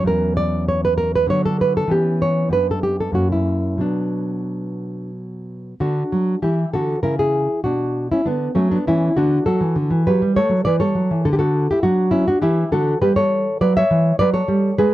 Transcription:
0.04 1.25 E2 medium
0.04 1.26 F#3 soft
0.04 1.26 C#4 soft
0.04 0.36 A#4 medium
0.37 0.67 D5 medium
0.68 0.84 C#5 medium
0.85 0.97 B4 medium
0.98 1.14 A#4 medium
1.15 1.30 B4 medium
1.27 1.88 D3 medium
1.27 1.87 F#3 soft
1.27 1.89 D4 soft
1.27 1.45 C#5 medium
1.46 1.61 A4 medium
1.61 1.76 B4 medium
1.77 1.92 A4 medium
1.88 2.50 E3 medium
1.88 2.49 B3 soft
1.88 2.51 C#4 soft
1.88 2.22 G4 medium
2.22 2.52 C#5 medium
2.49 3.11 F#2 medium
2.49 3.13 B3 soft
2.49 3.13 D4 soft
2.49 2.69 B4 medium
2.71 2.83 A4 medium
2.83 3.00 G4 medium
3.00 3.14 A4 medium
3.12 3.78 F#2 soft
3.12 3.79 A#3 soft
3.12 3.79 C#4 soft
3.12 3.32 F#4 medium
3.32 3.80 E4 medium
3.77 5.73 B2 soft
3.77 5.74 F#3 soft
3.77 5.74 B3 soft
3.77 5.10 D4 medium
5.80 6.03 D3 medium
5.80 6.39 D4 medium
5.80 6.40 F#4 medium
6.12 6.34 F#3 medium
6.42 6.64 E3 medium
6.42 6.72 E4 medium
6.42 6.72 G4 medium
6.73 6.96 D3 medium
6.73 7.02 F#4 medium
6.73 7.02 A4 medium
7.03 7.47 C#3 medium
7.03 7.18 E4 medium
7.03 7.18 A#4 medium
7.19 7.62 E4 medium
7.19 7.63 G#4 medium
7.64 8.08 B2 medium
7.64 8.07 D4 medium
7.64 8.08 F#4 medium
8.12 8.25 C#4 medium
8.12 8.26 E4 medium
8.26 8.48 D3 medium
8.26 8.54 B3 medium
8.26 8.54 D4 medium
8.55 8.77 F#3 medium
8.55 8.70 A3 medium
8.55 8.70 C#4 medium
8.71 8.86 B3 medium
8.71 8.86 D4 medium
8.87 9.09 E3 medium
8.87 9.15 C#4 medium
8.87 9.16 E4 medium
9.17 9.38 D3 medium
9.17 9.45 D4 medium
9.17 9.45 F#4 medium
9.46 9.61 F#3 medium
9.46 10.03 F#4 medium
9.46 10.04 A4 medium
9.61 9.75 E3 medium
9.76 9.90 D3 medium
9.91 10.05 E3 medium
10.07 10.21 F#3 medium
10.07 10.35 G4 medium
10.07 10.35 B4 medium
10.22 10.36 G3 medium
10.36 10.51 A3 medium
10.36 10.65 A4 medium
10.36 10.64 C#5 loud
10.49 10.64 F#3 medium
10.65 10.80 E3 medium
10.65 10.80 B4 medium
10.65 10.79 D5 medium
10.80 10.94 G3 medium
10.80 11.22 A4 medium
10.80 11.23 C#5 medium
10.95 11.09 F#3 medium
11.11 11.25 E3 medium
11.25 11.67 D3 medium
11.25 11.32 A4 medium
11.33 11.38 G4 medium
11.39 11.67 F#4 medium
11.39 11.68 A4 medium
11.71 11.84 E4 medium
11.71 11.83 G4 medium
11.83 12.26 F#3 medium
11.83 12.11 D4 medium
11.83 12.11 F#4 loud
12.11 12.26 C#4 medium
12.11 12.26 E4 medium
12.28 12.42 D4 medium
12.28 12.42 F#4 medium
12.42 12.63 E3 medium
12.42 12.70 E4 medium
12.42 12.70 G4 loud
12.72 12.93 D3 medium
12.72 13.00 F#4 medium
12.72 13.01 A4 loud
13.02 13.44 G3 medium
13.02 13.16 G4 medium
13.02 13.16 B4 loud
13.16 13.58 A4 medium
13.16 13.59 C#5 loud
13.61 13.82 F#3 medium
13.61 13.75 B4 medium
13.61 13.75 D5 loud
13.77 14.18 C#5 medium
13.77 14.18 E5 loud
13.91 14.11 E3 medium
14.19 14.41 F#3 medium
14.19 14.34 B4 medium
14.19 14.33 D5 loud
14.34 14.76 A4 medium
14.34 14.77 C#5 loud
14.48 14.70 G3 medium
14.78 14.93 G#3 medium
14.78 14.93 G#4 medium
14.78 14.93 B4 loud

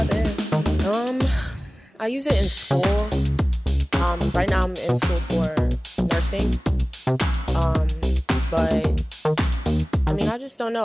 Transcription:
0.11 0.28 D#2 loud
0.11 kick loud
0.11 snare loud
0.11 closed hi-hat medium
0.11 shaker medium
0.25 snare loud
0.25 closed hi-hat medium
0.25 shaker medium
0.38 snare loud
0.38 open hi-hat medium
0.38 shaker medium
0.52 0.61 D#3 loud
0.52 snare loud
0.52 closed hi-hat medium
0.52 shaker medium
0.66 0.83 D#2 loud
0.66 snare loud
0.66 closed hi-hat medium
0.66 shaker medium
0.79 snare loud
0.79 closed hi-hat medium
0.79 shaker medium
0.93 open hi-hat medium
0.93 shaker medium
1.07 closed hi-hat medium
1.07 shaker medium
1.20 kick loud
1.20 snare medium
2.30 2.46 C#2 loud
2.30 kick loud
2.30 closed hi-hat medium
2.30 crash loud
2.30 shaker medium
2.43 closed hi-hat medium
2.43 shaker medium
2.57 open hi-hat medium
2.57 shaker medium
2.71 2.79 C#3 loud
2.71 closed hi-hat medium
2.71 shaker medium
2.84 kick loud
2.84 snare loud
2.84 clap loud
2.84 closed hi-hat medium
2.84 shaker medium
2.98 closed hi-hat medium
2.98 shaker medium
3.12 3.37 C#2 medium
3.12 open hi-hat medium
3.12 shaker medium
3.25 closed hi-hat medium
3.25 shaker medium
3.39 kick loud
3.39 closed hi-hat medium
3.39 shaker medium
3.53 closed hi-hat medium
3.53 shaker medium
3.66 3.83 C#2 medium
3.66 open hi-hat medium
3.66 shaker medium
3.80 closed hi-hat medium
3.80 shaker medium
3.94 4.02 C#3 loud
3.94 kick loud
3.94 snare medium
3.94 clap loud
3.94 closed hi-hat medium
3.94 shaker medium
4.07 closed hi-hat medium
4.07 shaker medium
4.21 4.29 C#2 loud
4.21 open hi-hat medium
4.21 shaker soft
4.34 4.43 A#1 medium
4.34 closed hi-hat medium
4.34 shaker medium
4.48 4.65 B1 loud
4.48 kick loud
4.48 closed hi-hat medium
4.48 shaker medium
4.62 closed hi-hat medium
4.62 shaker medium
4.76 open hi-hat medium
4.76 shaker medium
4.89 4.97 B2 loud
4.89 closed hi-hat medium
4.89 shaker medium
5.03 kick loud
5.03 snare loud
5.03 clap loud
5.03 closed hi-hat medium
5.03 shaker medium
5.16 closed hi-hat medium
5.16 shaker medium
5.30 5.46 B1 medium
5.30 open hi-hat medium
5.30 shaker medium
5.44 closed hi-hat soft
5.44 shaker medium
5.57 5.74 B2 loud
5.57 kick loud
5.57 closed hi-hat medium
5.57 shaker medium
5.71 closed hi-hat medium
5.71 shaker medium
5.85 open hi-hat medium
5.85 shaker medium
5.98 6.06 B1 loud
5.98 closed hi-hat medium
5.98 shaker medium
6.12 kick loud
6.12 snare loud
6.12 clap loud
6.12 closed hi-hat medium
6.12 shaker medium
6.25 closed hi-hat medium
6.25 shaker medium
6.39 6.56 B1 medium
6.39 open hi-hat medium
6.39 shaker medium
6.53 closed hi-hat medium
6.53 shaker medium
6.66 6.83 C2 loud
6.66 kick loud
6.66 closed hi-hat medium
6.66 shaker medium
6.80 closed hi-hat medium
6.80 shaker medium
6.93 open hi-hat medium
6.93 shaker medium
7.07 7.15 C3 loud
7.07 closed hi-hat medium
7.07 shaker medium
7.20 kick loud
7.20 snare loud
7.20 clap loud
7.20 closed hi-hat medium
7.20 shaker medium
7.34 closed hi-hat medium
7.34 shaker medium
7.48 7.73 C2 loud
7.48 open hi-hat medium
7.48 shaker medium
7.61 closed hi-hat medium
7.61 shaker medium
7.75 kick loud
7.75 closed hi-hat medium
7.75 shaker medium
7.89 closed hi-hat medium
7.89 shaker medium
8.03 8.19 C2 medium
8.03 open hi-hat medium
8.03 shaker medium
8.16 closed hi-hat medium
8.16 shaker medium
8.30 8.38 C3 loud
8.30 kick loud
8.30 snare loud
8.30 clap loud
8.30 closed hi-hat medium
8.30 shaker medium
8.43 closed hi-hat medium
8.43 shaker medium
8.57 8.65 D#2 loud
8.57 open hi-hat medium
8.57 shaker soft
8.71 8.79 D2 medium
8.71 closed hi-hat medium
8.71 shaker medium
8.84 9.01 D#2 loud
8.84 kick loud
8.84 closed hi-hat medium
8.84 shaker medium
8.98 closed hi-hat medium
8.98 shaker medium
9.12 open hi-hat medium
9.12 shaker medium
9.25 9.33 D#3 loud
9.25 closed hi-hat medium
9.25 shaker medium
9.38 kick loud
9.38 snare loud
9.38 clap loud
9.38 closed hi-hat medium
9.38 shaker medium
9.52 closed hi-hat medium
9.52 shaker medium
9.66 9.83 D#2 loud
9.66 open hi-hat medium
9.66 shaker medium
9.80 closed hi-hat medium
9.80 shaker medium
9.93 kick loud
9.93 closed hi-hat medium
9.93 shaker medium
10.07 10.15 D#3 loud
10.07 closed hi-hat medium
10.07 shaker medium
10.21 10.29 D#2 medium
10.21 open hi-hat medium
10.21 shaker medium

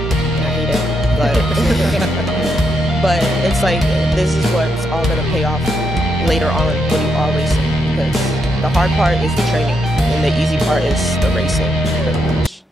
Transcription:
0.00 12.43 D#3 medium
0.00 12.43 A#3 medium
0.00 5.02 F4 medium
0.00 0.10 G4 medium
0.11 0.68 D#1 loud
0.11 0.71 D#2 loud
0.11 0.41 A#4 medium
0.11 kick loud
0.11 crash medium
0.42 1.61 D#5 loud
0.71 1.29 A#1 loud
0.71 1.33 A#2 loud
0.71 snare loud
0.71 crash medium
1.04 kick medium
1.34 1.92 D#1 loud
1.34 1.95 D#2 loud
1.34 kick loud
1.34 crash medium
1.65 kick medium
1.95 2.53 F1 loud
1.95 2.57 F2 loud
1.95 snare medium
2.27 2.87 D#5 loud
2.27 mid tom medium
2.45 snare loud
2.57 3.15 D#1 loud
2.57 3.18 D#2 loud
2.57 kick loud
2.57 crash medium
2.89 3.19 F5 medium
3.19 3.77 C1 loud
3.19 3.80 C2 loud
3.19 3.49 D#5 medium
3.19 snare loud
3.19 crash medium
3.51 3.80 F5 loud
3.51 kick medium
3.81 4.39 D#1 medium
3.81 4.42 D#2 loud
3.81 4.11 D#5 loud
3.81 kick loud
3.81 crash medium
4.12 5.32 A#4 loud
4.12 kick medium
4.43 5.01 A#1 medium
4.43 5.03 A#2 loud
4.43 snare loud
4.43 crash medium
5.04 5.62 D#1 loud
5.04 5.64 D#2 loud
5.04 12.42 G4 medium
5.04 kick loud
5.04 crash medium
5.65 5.94 A#1 medium
5.65 5.94 A#2 loud
5.65 6.25 G5 loud
5.65 snare loud
5.65 crash medium
5.94 6.54 F1 loud
5.94 6.56 F2 loud
5.94 kick medium
6.26 6.57 F5 medium
6.26 kick loud
6.26 crash medium
6.56 7.47 D#1 medium
6.56 7.48 D#2 loud
6.56 6.88 C5 medium
6.56 kick medium
6.89 7.49 D#5 loud
6.89 snare loud
6.89 crash medium
7.38 snare soft
7.49 8.09 D#1 loud
7.49 8.11 D#2 loud
7.49 kick loud
7.49 crash medium
8.11 8.70 C1 loud
8.11 8.73 C2 loud
8.11 snare loud
8.11 crash medium
8.44 kick medium
8.74 9.32 D#1 loud
8.74 9.35 D#2 loud
8.74 8.91 A#5 loud
8.74 kick loud
8.74 crash medium
8.93 9.06 G5 medium
9.06 9.21 F5 medium
9.06 kick medium
9.22 9.37 A#5 loud
9.35 9.94 A#1 loud
9.35 9.96 A#2 loud
9.35 9.54 G5 medium
9.35 snare loud
9.35 crash medium
9.54 9.68 F5 loud
9.68 9.83 A#5 loud
9.83 9.99 G5 medium
9.83 snare soft
9.97 10.56 D#1 loud
9.97 10.58 D#2 loud
9.97 10.29 F5 medium
9.97 kick loud
9.97 crash medium
10.29 12.10 D#5 loud
10.58 10.89 A#1 loud
10.58 10.89 A#2 loud
10.58 snare loud
10.58 crash medium
10.90 11.49 F1 loud
10.90 11.51 F2 loud
10.90 kick medium
11.22 kick loud
11.22 crash medium
11.52 12.41 D#1 loud
11.52 12.43 D#2 loud
11.52 kick medium
11.85 snare medium
12.14 mid tom medium
12.29 floor tom medium
12.43 12.46 C2 loud

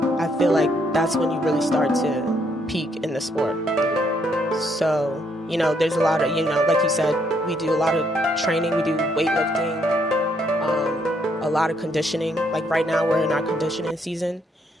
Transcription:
0.00 3.39 A2 medium
0.00 3.39 E3 medium
0.00 0.40 C4 medium
0.40 0.50 D4 medium
0.50 0.57 G4 medium
0.57 0.96 F4 medium
0.94 1.14 E4 medium
1.14 1.43 C4 medium
1.43 1.52 E4 medium
1.52 1.71 D4 medium
1.72 1.88 C4 medium
1.90 2.28 B3 medium
2.27 2.98 A3 medium
3.38 7.89 A2 medium
3.38 7.88 E3 medium
3.38 3.64 A4 medium
3.67 3.77 E5 medium
3.77 3.96 D5 medium
3.96 4.24 C5 medium
4.24 4.32 B4 medium
4.33 4.50 C5 medium
4.51 5.03 A4 medium
5.63 5.92 B4 medium
5.92 6.00 C5 medium
6.00 6.20 D5 medium
6.19 6.48 E5 medium
6.47 6.55 D5 medium
6.56 6.68 D5 medium
6.69 6.76 D5 medium
6.74 7.01 C5 medium
7.03 7.13 A4 medium
7.12 7.32 B4 medium
7.31 7.66 A4 medium
7.68 7.88 C5 medium
7.87 12.37 A2 medium
7.87 12.37 E3 medium
7.87 8.17 E5 loud
8.15 8.24 G5 medium
8.24 8.42 F5 medium
8.44 8.70 E5 medium
8.72 8.90 D5 medium
8.99 9.29 E5 loud
9.27 9.37 G5 medium
9.36 9.54 F5 medium
9.55 9.85 E5 medium
9.83 9.88 D5 medium
9.89 10.01 D5 medium
9.89 9.94 E5 medium
10.11 10.41 C5 medium
10.39 10.44 E5 medium
10.48 10.69 D5 medium
10.68 10.88 C5 medium
10.86 11.04 B4 medium
11.05 11.23 B4 medium
11.24 11.95 A4 medium
12.37 13.91 A2 medium
12.37 13.91 E3 medium
12.37 12.72 C5 medium
12.74 12.94 B4 medium
12.93 13.13 D5 medium
13.11 13.31 C5 medium
13.30 13.48 B4 medium
13.49 13.88 A4 medium
13.87 13.91 B4 medium

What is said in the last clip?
I feel like that's when you really start to peak in the sport. Yeah. So, you know, there's a lot of, you know, like you said, we do a lot of training, we do weightlifting, um, a lot of conditioning. Like right now we're in our conditioning season